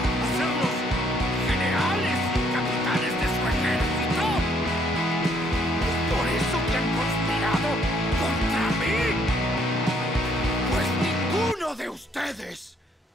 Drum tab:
HH |oooooooo|oooooooo|oooooooo|oooooooo|
SD |--o---o-|--o---o-|--o---o-|--o---o-|
BD |o--ooo--|o--ooo-o|---ooo-o|---ooo--|

HH |oooooooo|
SD |--o---o-|
BD |o--ooo--|